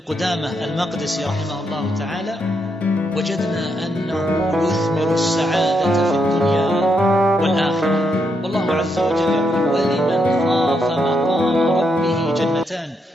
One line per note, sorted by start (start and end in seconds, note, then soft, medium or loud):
0.10 0.65 A2 medium
0.10 0.48 A3 soft
0.10 0.49 C#4 soft
0.10 0.49 E4 medium
0.51 0.91 A3 soft
0.51 0.91 C#4 soft
0.51 0.91 E4 medium
0.67 1.22 E3 medium
0.95 1.20 A3 soft
0.95 1.20 C#4 soft
0.95 1.20 E4 medium
1.25 1.80 G#2 medium
1.25 1.64 G#3 soft
1.25 1.64 C#4 medium
1.25 1.64 F4 medium
1.66 2.06 G#3 medium
1.66 2.06 C#4 soft
1.66 2.06 F4 medium
1.82 2.37 G#2 medium
2.10 2.27 G#3 soft
2.10 2.28 C#4 soft
2.10 2.28 F4 medium
2.39 2.94 A2 medium
2.39 2.78 G3 soft
2.39 2.78 C#4 soft
2.39 2.78 E4 medium
2.81 3.06 G3 medium
2.81 3.06 C#4 soft
2.81 3.06 E4 medium
2.97 3.51 E3 medium
3.11 3.35 G3 medium
3.11 3.36 C#4 medium
3.11 3.36 E4 medium
3.38 3.92 F#3 medium
3.38 3.92 A3 medium
3.38 3.92 D#4 medium
3.54 4.09 B2 medium
3.95 4.20 F#3 medium
3.95 4.21 A3 soft
3.95 4.21 D#4 medium
4.12 4.66 F#2 medium
4.12 4.41 D#3 medium
4.27 4.65 F#3 medium
4.27 4.65 A3 medium
4.27 4.65 D#4 medium
4.40 4.52 F#3 medium
4.53 4.94 E3 medium
4.69 5.23 A2 medium
4.69 5.07 E3 medium
4.69 5.07 A3 medium
4.69 5.08 C#4 medium
4.96 5.50 E3 medium
5.10 5.25 E3 medium
5.10 5.49 A3 medium
5.10 5.49 C#4 medium
5.26 5.53 E3 medium
5.54 5.71 E3 medium
5.54 5.85 F#3 medium
5.54 5.71 A3 medium
5.54 5.71 C#4 medium
5.83 6.38 G#2 medium
5.83 6.13 F3 medium
5.83 6.22 F3 medium
5.83 6.22 G#3 medium
5.83 6.22 C#4 medium
6.12 6.40 C#3 medium
6.24 6.63 F3 medium
6.24 6.64 G#3 medium
6.24 6.64 C#4 medium
6.41 6.95 G#2 medium
6.41 6.70 C#3 medium
6.68 6.81 F3 medium
6.68 6.86 F3 soft
6.68 6.86 G#3 medium
6.68 6.86 C#4 medium
6.82 6.99 F#3 medium
6.98 7.52 A2 medium
6.98 7.38 G3 loud
6.98 7.36 G3 medium
6.98 7.36 C#4 medium
6.98 7.36 E4 medium
7.38 7.49 E3 medium
7.38 7.78 G3 medium
7.38 7.78 C#4 medium
7.38 7.79 E4 medium
7.47 7.56 F#3 medium
7.54 7.82 E3 medium
7.54 8.09 E3 medium
7.82 8.36 D#3 medium
7.82 8.07 G3 soft
7.82 8.07 C#4 medium
7.82 8.08 E4 medium
8.13 8.67 B2 medium
8.13 8.39 F#3 medium
8.13 8.39 A3 medium
8.13 8.39 D#4 medium
8.53 8.92 F#3 medium
8.53 8.92 A3 medium
8.53 8.92 D#4 medium
8.69 9.23 F#2 medium
8.69 8.82 D#3 medium
8.96 9.14 F#3 soft
8.96 9.10 F#3 medium
8.96 9.14 A3 medium
8.96 9.14 D#4 medium
9.10 9.51 E3 medium
9.26 9.81 B2 medium
9.26 9.50 E3 medium
9.26 9.51 G#3 soft
9.26 9.51 D4 medium
9.53 9.68 E3 medium
9.53 9.71 E3 soft
9.53 9.71 G#3 medium
9.53 9.72 D4 medium
9.67 9.96 C#3 medium
9.83 10.38 B2 medium
9.83 10.22 E3 soft
9.83 10.22 G#3 soft
9.83 10.22 D4 medium
9.98 10.11 D3 medium
10.10 10.41 F#3 medium
10.25 10.64 E3 medium
10.25 10.64 B3 medium
10.25 10.64 C#4 medium
10.40 10.95 A2 medium
10.40 10.67 E3 medium
10.67 10.74 C#3 medium
10.67 10.93 E3 medium
10.67 10.93 B3 medium
10.67 10.93 C#4 medium
10.81 10.88 B2 medium
10.97 11.26 C#3 medium
10.97 11.52 E3 medium
10.97 11.36 B3 soft
10.97 11.36 C#4 medium
11.24 11.39 F#3 medium
11.38 11.53 E3 medium
11.38 11.78 G#3 medium
11.38 11.78 B3 medium
11.38 11.78 E4 medium
11.53 11.70 E3 medium
11.53 12.09 E3 medium
11.69 11.81 F#3 medium
11.81 12.28 E3 medium
11.96 12.35 G#3 medium
11.96 12.36 B3 soft
11.96 12.36 E4 medium
12.12 12.63 B2 medium
12.26 12.38 D3 medium
12.39 12.63 E3 medium
12.39 12.63 G#3 soft
12.39 12.63 B3 soft
12.39 12.63 E4 medium